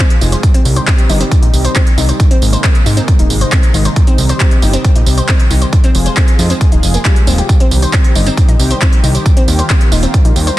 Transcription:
Already playing: C3 F3 G#3 F4 G#4
0.10 closed hi-hat
0.21 F1 D#4, open hi-hat, tambourine
0.32 C5, closed hi-hat, tambourine
0.43 C3 D#3 G3 D#4 G4, kick, closed hi-hat, tambourine
0.54 C4, closed hi-hat
0.65 C2, open hi-hat, tambourine
0.76 C5, closed hi-hat, tambourine
0.87 C4, kick, clap, closed hi-hat, tambourine
0.99 closed hi-hat
1.09 G1 D#4, open hi-hat, tambourine
1.21 C4, closed hi-hat, tambourine
1.31 kick, closed hi-hat, tambourine
1.43 A#1 D#4, closed hi-hat
1.54 C2, open hi-hat, tambourine
1.65 C5, closed hi-hat, tambourine
1.76 C4, kick, clap, closed hi-hat, tambourine
1.87 closed hi-hat
1.98 C2 D#4, open hi-hat, tambourine
2.09 C5, closed hi-hat, tambourine
2.20 D#3 G#3 A#3 D#4, kick, closed hi-hat, tambourine
2.31 C4, closed hi-hat
2.42 G#1, open hi-hat, tambourine
2.53 C5, closed hi-hat, tambourine
2.64 C4, kick, clap, closed hi-hat, tambourine
2.75 closed hi-hat
2.86 G#2 D#4, open hi-hat, tambourine
2.97 C4, closed hi-hat, tambourine
3.08 kick, closed hi-hat, tambourine
3.19 D#1 D#4, closed hi-hat
3.30 G#1, open hi-hat, tambourine
3.41 C5, closed hi-hat, tambourine
3.52 C4, kick, clap, closed hi-hat, tambourine
3.63 closed hi-hat
3.74 G#1 D#4, open hi-hat, tambourine
3.85 C5, closed hi-hat, tambourine
3.96 G3 G4, kick, closed hi-hat, tambourine
4.07 C4, closed hi-hat
4.18 C2, open hi-hat, tambourine
4.29 C5, closed hi-hat, tambourine
4.40 C4, kick, clap, closed hi-hat, tambourine
4.51 closed hi-hat
4.62 G1 D#4, open hi-hat, tambourine
4.73 C4, closed hi-hat, tambourine
4.85 kick, closed hi-hat, tambourine
4.96 A#1 D#4, closed hi-hat
5.06 C2, open hi-hat, tambourine
5.18 C5, closed hi-hat, tambourine
5.29 C4, kick, clap, closed hi-hat, tambourine
5.40 closed hi-hat
5.51 C2 D#4, open hi-hat, tambourine
5.62 C5, closed hi-hat, tambourine
5.72 F3 G#3 F4 G#4, kick, closed hi-hat, tambourine
5.84 C4, closed hi-hat
5.95 F1, open hi-hat, tambourine
6.06 C5, closed hi-hat, tambourine
6.17 C4, kick, clap, closed hi-hat, tambourine
6.28 closed hi-hat
6.39 F2 D#4, open hi-hat, tambourine
6.50 C4, closed hi-hat, tambourine
6.61 kick, closed hi-hat, tambourine
6.72 D#1 D#4, closed hi-hat
6.83 F1, open hi-hat, tambourine
6.94 A#3, closed hi-hat, tambourine
7.05 G3, kick, clap, closed hi-hat, tambourine
7.16 closed hi-hat
7.27 D#1 C4, open hi-hat, tambourine
7.38 G4, closed hi-hat, tambourine
7.49 D#3 G3 D#4 G4, kick, closed hi-hat, tambourine
7.60 C4, closed hi-hat
7.71 C2, open hi-hat, tambourine
7.82 C5, closed hi-hat, tambourine
7.93 C4, kick, clap, closed hi-hat, tambourine
8.04 closed hi-hat
8.15 G1 D#4, open hi-hat, tambourine
8.26 C4, closed hi-hat, tambourine
8.37 kick, closed hi-hat, tambourine
8.49 A#1 D#4, closed hi-hat
8.59 C2, open hi-hat, tambourine
8.71 C5, closed hi-hat, tambourine
8.82 C4, kick, clap, closed hi-hat, tambourine
8.93 closed hi-hat
9.03 C2 D#4, open hi-hat, tambourine
9.15 C5, closed hi-hat, tambourine
9.26 G3 A#3 F4, kick, closed hi-hat, tambourine
9.37 C4, closed hi-hat
9.48 D#2, open hi-hat, tambourine
9.59 C5, closed hi-hat, tambourine
9.70 C4, kick, clap, closed hi-hat, tambourine
9.81 closed hi-hat
9.92 D#1 D#4, open hi-hat, tambourine
10.03 C4, closed hi-hat, tambourine
10.14 kick, closed hi-hat, tambourine
10.25 A#1 D#4, closed hi-hat
10.36 D#2, open hi-hat, tambourine
10.47 C5, closed hi-hat, tambourine

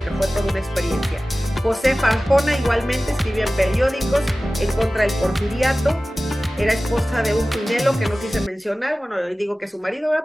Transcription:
Already playing: A3 E4 G4 C5
0.10 E1 E3 G3 A3 C4 G4
0.21 muted clean electric guitar stroke, open hi-hat, cabasa
0.36 muted clean electric guitar stroke, cabasa
0.49 A1 E4 G4 A4 C5, kick, cabasa
0.64 cabasa
0.76 open hi-hat, cabasa
0.90 A1 E3 G3 A3 C4 G4, cabasa
1.04 kick, clap, cabasa
1.18 cabasa
1.30 G1, open hi-hat, cabasa
1.44 muted clean electric guitar stroke, cabasa
1.57 B3 F4 G4 B4 D5, kick, cabasa
1.72 cabasa
1.84 G1 F3 G3 B3 D4 G4, open hi-hat, cabasa
1.99 F4 G4 B4 D5, cabasa
2.12 kick, clap, cabasa
2.25 D2 F3 G3 B3 D4 G4, kick
2.38 muted clean electric guitar stroke, open hi-hat, cabasa
2.53 muted clean electric guitar stroke, cabasa
2.65 G1 F4 G4 B4 D5, kick, cabasa
2.80 cabasa
2.92 open hi-hat, cabasa
3.07 G1, cabasa
3.20 kick, clap, cabasa
3.34 cabasa
3.46 A1 A3 C4 E4 G4 A4 C5, open hi-hat, cabasa
3.62 cabasa
3.74 kick, cabasa
3.89 cabasa
4.00 A1 E3 G3 A3 C4 G4, open hi-hat, cabasa
4.15 E4 G4 A4 D5, cabasa
4.28 kick, clap, cabasa
4.42 E1 E3 G3 A3 C4 G4
4.54 muted clean electric guitar stroke, open hi-hat, cabasa
4.69 muted clean electric guitar stroke, cabasa
4.81 A1 E4 G4 A4 C5, kick, cabasa
4.97 cabasa
5.09 open hi-hat, cabasa
5.23 A1 E3 G3 A3 C4 G4, cabasa
5.36 kick, clap, cabasa
5.50 cabasa
5.63 D2, open hi-hat, cabasa
5.77 muted clean electric guitar stroke, cabasa
5.89 D4 F4 A4 C5, kick, cabasa
6.04 cabasa
6.17 D2 F3 A3 C4 D4 A4, open hi-hat, cabasa
6.31 D4 F4 A4 C5, cabasa
6.44 kick, clap, cabasa
6.57 A1 F3 A3 C4 D4 A4, kick, cabasa
6.70 muted clean electric guitar stroke, open hi-hat, cabasa
6.85 muted clean electric guitar stroke, cabasa
6.97 D2 D4 F4 A4 D5, kick, cabasa
7.13 cabasa
7.25 open hi-hat, cabasa
7.40 D2, cabasa
7.52 clap, cabasa
7.67 snare, cabasa
7.79 open hi-hat, mid tom, cabasa
7.93 muted clean electric guitar stroke, mid tom, cabasa
8.05 G3 A3 E4 G4 A4 C5, kick, crash, cabasa
8.21 A3, cabasa
8.32 A1 E3 G3 A3 C4 G4, open hi-hat, cabasa

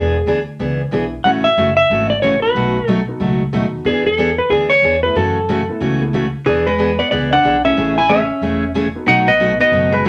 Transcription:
Already playing: E1 E3 B3 D4 G#4
0.26 D2 E3 B3 D4 G#4
0.59 C#2 E3 B3 D4 G#4
0.91 B1 E3 B3 D4 E4 G#4
1.24 A1 C#3 E3 A3 C#4 E4 F#4 A4 F#5
1.44 E5
1.57 F#1 C#3 E3 A3 C#4 F#4
1.77 E5
1.90 G#1 C#3 E3 A3 C#4 F#4
2.10 D5
2.22 A1 C#3 E3 A3 C#4 F#4 C#5
2.42 B3 D#4 F#4 A4 B4
2.55 B1 B2 F#3 A3 D#4 F#4
2.87 B1 B2 F#3 A3 D#4 F#4 A4
3.08 B3 D#4 F#4 A4
3.20 C#2 B2 F#3 A3 D#4 F#4
3.53 D#2 B2 F#3 A3 B3 D#4 F#4 A4
3.85 E2 E3 B3 D4 E4 G#4
4.06 A4
4.18 E3 B3 D4 G#4
4.38 B4
4.49 D2 E3 B3 D4 G#4
4.70 C#5
4.82 E2 E3 B3 D4 G#4
5.03 A3 B3 E4 G#4 B4
5.15 F#2 C#3 E3 A3 C#4 F#4 A4
5.49 C#3 E3 A3 C#4 F#4
5.69 A3 B3 E4 A4
5.80 C#2 C#3 E3 A3 C#4 F#4
6.00 A3 B3 E4 G#4
6.13 C#3 E3 A3 C#4 F#4
6.46 E2 E3 B3 D4 G#4
6.67 G#3 B4
6.78 E3 B3 D4 G#4
6.99 B3 D5
7.11 C#2 E3 B3 D4 G#4 D5
7.33 D4 F#5
7.43 B1 E3 B3 D4 G#4
7.64 A3 C#4 E4 G#4 E5
7.77 A1 C#3 E3 A3 C#4 G#4
7.98 E4 G#5
8.08 C#3 E3 A3 C#4 G#4 E5
8.41 E1 C#3 E3 A3 C#4 G#4
8.74 C#3 E3 A3 C#4 G#4
8.95 B3 D#4 F#4 A4
9.07 B1 B2 F#3 A3 D#4 F#4 F#5
9.28 B3 D#5
9.39 B2 F#3 A3 D#4 F#4
9.60 B3 D#4 F#4 A4 D#5
9.72 F#1 B2 F#3 A3 D#4 F#4
9.92 G#3 B4
10.05 B2 F#3 D#4

